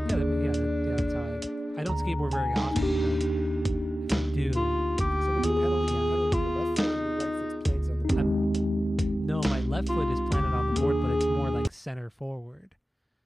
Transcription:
Already playing: tenor saxophone D#4
0.06 tine electric piano A#3, closed hi-hat
0.10 fingered electric bass D#2, tine electric piano D4, tenor saxophone D4, kick
0.17 tine electric piano G#4
0.54 closed hi-hat
0.98 kick, closed hi-hat
1.42 muted fingered electric bass stroke, closed hi-hat
1.86 fingered electric bass D2, tine electric piano A#5, closed hi-hat
2.31 tine electric piano G#5, closed hi-hat
2.56 snare
2.71 tine electric piano A#3 D#4
2.76 fingered electric bass D#2, tine electric piano D4, kick, closed hi-hat, crash
2.83 tine electric piano G4
3.20 closed hi-hat
3.65 kick, closed hi-hat
4.09 fingered electric bass D2, snare, closed hi-hat
4.53 tenor saxophone F4, closed hi-hat
4.98 fingered electric bass D2, tenor saxophone G4, kick, closed hi-hat
5.39 tine electric piano B3
5.43 fingered electric bass D#2, tine electric piano F4, tenor saxophone G#4, closed hi-hat
5.50 tine electric piano G4
5.57 tine electric piano G#4
5.88 closed hi-hat
6.32 tenor saxophone F4, kick, closed hi-hat
6.76 tenor saxophone D#4, snare, closed hi-hat
7.20 closed hi-hat
7.65 fingered electric bass D2, kick, closed hi-hat
8.05 tine electric piano D#4
8.09 fingered electric bass D#2, tine electric piano C4 G4, kick, closed hi-hat
8.17 tine electric piano G#3
8.55 closed hi-hat
8.99 kick, closed hi-hat
9.43 fingered electric bass C2, snare, closed hi-hat
9.87 tenor saxophone F4, closed hi-hat
10.32 fingered electric bass D2, tenor saxophone G4, kick, closed hi-hat
10.71 tine electric piano A#3
10.76 fingered electric bass D#2, tine electric piano C#4, tenor saxophone G#4, closed hi-hat
10.83 tine electric piano D4 G#4
11.21 closed hi-hat

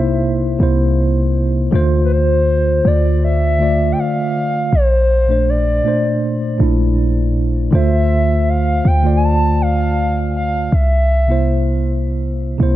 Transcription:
Already playing: 808-style bass C2, tine electric piano C3 A#3 D#4 E4 C5, soft synth lead E5
0.59 808-style bass C2, tine electric piano C3 A#3 E4
0.63 tine electric piano C5
1.71 808-style bass D2, tine electric piano D3 A3 F4
1.75 tine electric piano C5
2.05 soft synth lead B4
2.12 soft synth lead C5
2.83 808-style bass D2, tine electric piano D3 A3 F4, soft synth lead D5
2.88 tine electric piano D5
3.24 soft synth lead E5
3.58 tine electric piano D3 A3 F4
3.63 tine electric piano D5
3.92 soft synth lead G5
3.99 soft synth lead F5
4.73 808-style bass A#1, soft synth lead C5
5.27 tine electric piano A#2 A3 D4
5.31 tine electric piano C5
5.49 soft synth lead D5
5.83 tine electric piano A#2 A3 D4
5.88 tine electric piano C5
6.58 808-style bass A#1, tine electric piano A#2 A3 D4
6.62 tine electric piano E4
7.71 808-style bass D2, tine electric piano D3 A3 F4, soft synth lead E5
7.75 tine electric piano C5
8.49 soft synth lead F5
8.85 808-style bass D2, soft synth lead G5
9.02 tine electric piano D3 A3 F4
9.07 tine electric piano D5
9.17 soft synth lead G#5
9.24 soft synth lead A5
9.62 soft synth lead F5
10.37 soft synth lead F5
10.72 808-style bass C2, soft synth lead E5
11.27 tine electric piano C3 A#3 E4
11.31 tine electric piano C5
12.58 808-style bass C2, tine electric piano C3 A#3 E4
12.63 tine electric piano C5

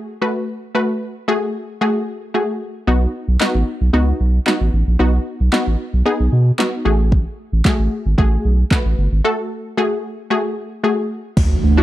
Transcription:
0.22 synth pluck A3 F#4 B4
0.75 synth pluck A3 F#4 B4
1.28 synth pluck A3 F#4 G#4
1.81 synth pluck A3 F#4 G#4
2.34 synth pluck A3 F#4 G#4
2.87 sub bass B1, synth pluck B3 D#4 F#4
3.28 sub bass B1
3.40 synth pluck B3 D#4 F#4, snare, clap
3.55 sub bass A1
3.81 sub bass B1
3.93 sub bass C#2, synth pluck B3 D#4 F#4
4.20 sub bass B1
4.46 synth pluck B3 D#4 F#4, snare, clap
4.61 sub bass A1
4.73 sub bass A1
4.87 sub bass A#1
4.99 sub bass B1, synth pluck B3 D#4 F#4
5.40 sub bass B1
5.53 synth pluck B3 D#4 F#4, snare, clap
5.67 sub bass A1
5.93 sub bass B1
6.06 synth pluck B3 D#4 G#4
6.20 sub bass B1
6.32 sub bass B2
6.59 synth pluck B3 D#4 F#4, snare, clap
6.85 sub bass A1, synth pluck A3 F#4 G#4
7.12 kick
7.53 sub bass A1
7.65 synth pluck A3 F#4 G#4, kick, snare, clap
7.79 sub bass A1
8.06 sub bass G#1
8.18 sub bass A1, synth pluck A3 F#4 G#4, kick
8.45 sub bass B1
8.71 synth pluck A3 F#4 B4, kick, snare, clap
8.85 sub bass A1
8.98 sub bass G1
9.12 sub bass G#1
9.24 synth pluck A3 F#4 A4
9.77 synth pluck A3 F#4 G#4
10.30 synth pluck A3 F#4 G#4
10.83 synth pluck A3 F#4 G#4
11.37 sub bass D2, analog synth pad E3 A3 D4 F#4, kick, crash, impact
11.63 sub bass D2
11.77 synth pluck D4 E4 F#4

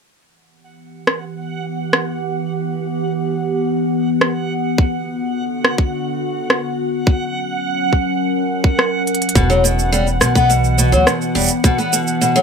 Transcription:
0.21 ambient pad E3, synth texture F#5
0.46 ambient pad B3 G4
0.54 ambient pad F#5
1.07 cross-stick
1.93 cross-stick
4.21 cross-stick
4.78 ambient pad D3, kick
4.85 ambient pad F#4
5.65 cross-stick
5.78 kick
6.50 cross-stick
7.06 ambient pad F#3, kick
7.12 ambient pad C#4
7.66 ambient pad A#4
7.93 kick
8.64 kick
8.79 cross-stick
9.07 closed hi-hat
9.15 closed hi-hat
9.22 closed hi-hat
9.29 closed hi-hat
9.35 upright bass E1, steel-string acoustic guitar B2, ambient pad E3, synth texture F#5, kick, cabasa
9.45 ambient pad B3
9.50 steel-string acoustic guitar F#3, cabasa
9.64 steel-string acoustic guitar B2, cabasa
9.79 cabasa
9.92 steel-string acoustic guitar G3, cabasa
10.07 cabasa
10.21 upright bass B1, steel-string acoustic guitar B2, cross-stick, cabasa
10.35 steel-string acoustic guitar B3, kick, cabasa
10.50 steel-string acoustic guitar B2, cabasa
10.64 cabasa
10.78 steel-string acoustic guitar B2, cabasa
10.92 upright bass D2, steel-string acoustic guitar F#3, cabasa
11.07 steel-string acoustic guitar B2, cross-stick, cabasa
11.22 cabasa
11.35 upright bass E1, steel-string acoustic guitar G3, cabasa
11.38 cabasa
11.41 cabasa
11.43 cabasa
11.46 cabasa
11.48 cabasa
11.50 cabasa
11.64 steel-string acoustic guitar B2, kick, cabasa
11.78 steel-string acoustic guitar B3, cabasa
11.93 steel-string acoustic guitar B2, cabasa
12.08 cabasa
12.21 steel-string acoustic guitar B2, cabasa
12.36 steel-string acoustic guitar F#3, cabasa

